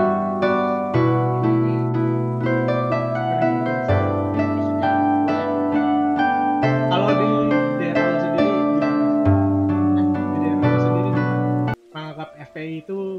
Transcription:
0.00 0.96 G2 medium
0.00 0.96 G3 medium
0.00 0.41 B3 medium
0.00 0.41 F#4 medium
0.00 0.97 G4 medium
0.00 0.93 B4 medium
0.00 0.41 D5 loud
0.00 1.13 E5 loud
0.00 2.95 F#5 loud
0.42 1.93 B3 medium
0.42 0.93 F#4 medium
0.42 0.96 D5 loud
0.93 3.93 B2 medium
0.93 1.42 E4 medium
0.93 3.94 F#4 medium
0.93 3.89 B4 medium
1.43 2.91 A3 medium
1.43 1.93 E4 medium
1.94 2.40 B3 medium
1.94 2.42 E4 medium
2.40 3.40 B3 soft
2.40 2.91 E4 medium
2.46 2.84 C5 medium
2.68 3.09 D5 medium
2.92 4.33 A3 medium
2.92 3.41 E4 medium
2.92 3.33 E5 medium
3.15 3.57 F#5 medium
3.41 4.81 B3 soft
3.41 3.93 E4 soft
3.41 3.82 E5 medium
3.66 4.05 C5 medium
3.88 6.65 G2 medium
3.88 5.28 A4 medium
3.88 5.28 B4 medium
3.88 7.07 D5 medium
4.34 5.71 A3 medium
4.34 4.82 D4 medium
4.39 5.26 E5 medium
4.82 5.26 B3 soft
4.82 5.27 D4 medium
4.82 6.16 G5 medium
5.27 6.16 B3 soft
5.27 5.73 D4 medium
5.27 6.62 A4 medium
5.27 6.66 B4 medium
5.27 6.04 E5 medium
5.72 7.07 A3 soft
5.72 6.16 D4 medium
5.72 6.49 F#5 medium
6.16 6.65 B3 soft
6.16 7.07 D4 medium
6.16 10.09 G5 medium
6.62 9.28 C3 medium
6.62 7.95 A4 medium
6.62 7.49 C5 medium
6.62 7.94 E5 medium
7.08 8.37 A3 medium
7.08 7.50 D4 medium
7.08 8.37 D5 loud
7.51 7.94 C4 medium
7.51 7.94 D4 medium
7.51 7.95 C5 medium
7.95 8.80 C4 medium
7.95 8.38 D4 medium
7.95 9.29 A4 medium
7.95 9.29 C5 medium
7.95 8.80 E5 loud
8.38 9.29 A3 medium
8.38 8.81 D4 medium
8.38 10.62 D5 loud
8.81 9.28 C4 medium
8.81 9.68 D4 medium
8.81 9.28 E5 medium
9.25 10.67 G2 medium
9.69 11.12 F#3 medium
9.69 10.13 D4 medium
10.14 11.74 B3 medium
10.14 11.14 D4 medium
10.62 11.74 B2 medium
10.62 11.74 A4 medium
10.62 11.13 B4 medium
10.62 11.74 D5 medium
11.13 11.74 F#3 medium
11.13 11.66 D4 medium
11.13 11.74 B4 medium
11.67 11.74 A3 soft
11.67 11.74 D4 soft
11.67 11.74 F#5 medium

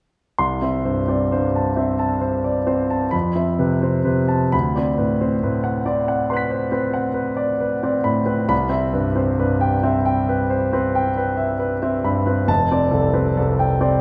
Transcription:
0.39 3.11 C2 soft
0.39 0.76 C6 medium
0.62 0.99 C4 soft
0.62 0.99 E5 soft
0.85 1.22 G2 soft
0.85 1.23 C5 soft
1.08 1.46 C4 soft
1.08 1.32 D5 soft
1.32 1.70 G2 soft
1.32 1.69 C5 soft
1.56 1.93 A5 soft
1.76 2.14 C4 soft
1.76 2.14 E5 soft
1.99 2.36 A5 soft
2.21 2.58 C5 soft
2.44 2.68 D5 soft
2.67 3.04 C4 soft
2.67 3.04 C5 soft
2.90 3.14 A5 soft
3.11 4.48 F2 soft
3.11 3.50 B5 medium
3.35 3.73 C4 soft
3.35 3.74 E5 soft
3.59 3.97 C3 soft
3.59 3.97 B4 soft
3.82 4.20 C4 soft
3.82 4.06 C5 soft
4.05 4.43 C3 soft
4.05 4.43 B4 soft
4.28 4.52 A5 soft
4.52 8.47 D2 soft
4.52 4.89 B5 medium
4.76 5.13 C4 soft
4.76 5.12 D5 soft
4.98 5.34 A2 soft
4.98 5.34 B4 soft
5.21 5.57 C4 soft
5.21 5.43 C5 soft
5.43 5.78 A2 soft
5.43 5.78 B4 soft
5.64 5.99 F#5 soft
5.86 6.21 C4 soft
5.86 6.21 D5 soft
6.08 6.43 F#5 soft
6.30 6.65 B4 soft
6.30 8.47 C6 soft
6.30 8.49 F#6 soft
6.37 8.50 B6 soft
6.50 6.73 C5 soft
6.72 7.08 C4 soft
6.72 7.08 B4 soft
6.94 7.30 F#5 soft
7.14 7.52 B4 soft
7.37 7.74 D5 soft
7.61 7.97 B4 soft
7.83 8.19 C4 soft
7.83 8.19 D5 soft
8.04 8.41 A2 soft
8.04 8.41 B5 soft
8.26 8.49 C4 soft
8.26 8.49 B4 soft
8.48 12.44 C2 soft
8.48 8.85 B5 medium
8.69 9.07 C4 soft
8.69 9.07 E5 soft
8.93 9.30 G2 soft
8.93 9.30 B4 soft
9.16 9.53 C4 soft
9.16 9.40 C5 soft
9.39 9.76 G2 soft
9.39 9.76 B4 soft
9.61 9.97 G5 soft
9.83 10.20 C4 soft
9.83 10.20 E5 soft
10.05 10.42 G5 soft
10.29 10.64 B4 soft
10.50 10.73 C5 soft
10.73 11.08 C4 soft
10.73 11.08 B4 soft
10.95 11.30 G5 soft
11.17 11.51 B4 soft
11.37 11.73 E5 soft
11.59 11.95 B4 soft
11.82 12.18 C4 soft
11.82 12.18 E5 soft
12.04 12.40 G2 soft
12.04 12.40 B5 soft
12.26 12.49 C4 soft
12.26 12.48 B4 soft
12.48 14.01 F1 soft
12.48 12.84 A5 medium
12.71 13.06 C4 soft
12.71 13.06 D5 soft
12.91 13.27 C2 soft
12.91 13.27 A4 soft
13.13 13.50 C4 soft
13.13 13.36 B4 soft
13.37 13.73 C2 soft
13.37 13.73 A4 soft
13.59 13.95 G5 soft
13.81 14.01 C4 soft
13.81 14.01 D5 soft

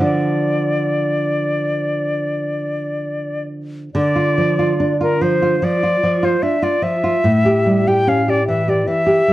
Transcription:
0.00 3.88 D3 medium
0.00 3.89 F3 soft
0.00 3.90 D4 soft
0.00 3.44 D5 medium
3.94 5.59 D3 medium
3.94 4.97 D5 medium
4.16 4.51 F4 soft
4.38 4.72 F3 soft
4.59 4.93 F4 soft
4.80 5.13 D4 medium
5.01 5.34 F4 soft
5.01 5.23 A#4 medium
5.21 5.55 F3 soft
5.21 5.66 C5 medium
5.42 5.75 F4 soft
5.62 5.96 F3 soft
5.62 6.26 D5 medium
5.83 6.16 F4 soft
6.03 6.36 F3 soft
6.23 6.55 F4 soft
6.23 6.44 C5 medium
6.43 6.75 D4 soft
6.43 6.65 E5 medium
6.62 6.95 F4 soft
6.62 6.84 D5 medium
6.82 7.16 F3 soft
6.82 7.89 E5 medium
7.04 7.25 F4 soft
7.24 8.85 A2 medium
7.45 7.79 G4 soft
7.66 8.00 G3 soft
7.88 8.21 G4 soft
7.88 8.10 G5 medium
8.07 8.40 C#4 soft
8.07 8.31 F5 medium
8.28 8.61 G4 soft
8.28 8.47 D5 medium
8.48 8.81 E3 soft
8.48 8.71 E5 medium
8.68 9.01 G4 soft
8.68 8.89 D5 medium
8.87 9.21 E3 soft
8.87 9.33 E5 medium
9.06 9.33 G4 soft
9.28 9.33 G3 soft

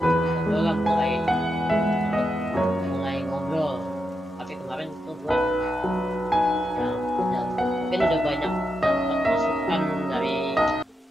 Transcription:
0.00 2.51 E2 medium
0.00 0.85 B4 medium
0.46 1.11 G#3 soft
0.86 1.54 E4 soft
0.86 1.27 G#5 medium
1.28 1.96 B3 soft
1.28 1.70 F#5 medium
1.70 2.41 G#3 soft
1.70 2.13 E5 medium
2.13 2.58 B3 soft
2.13 2.57 D#5 medium
2.54 5.26 F#2 medium
2.54 5.27 F#3 soft
2.54 5.27 A#3 soft
2.54 3.92 C#5 medium
2.58 5.28 C#4 soft
5.28 7.96 B1 medium
5.28 6.32 B4 medium
5.84 6.60 F#3 soft
6.32 7.03 D#4 soft
6.32 7.60 G#5 medium
6.78 7.44 B3 soft
7.19 7.85 F#3 soft
7.58 8.02 B3 soft
7.58 8.00 F#5 medium
8.00 10.53 B1 medium
8.00 8.83 E5 medium
8.44 9.10 F#3 soft
8.83 9.51 C#4 soft
8.83 9.25 D#5 medium
9.25 9.94 A#3 medium
9.25 10.57 E5 medium
9.68 10.38 F#3 soft
10.13 10.58 A#3 soft
10.57 10.83 B1 medium
10.57 10.83 D#5 medium

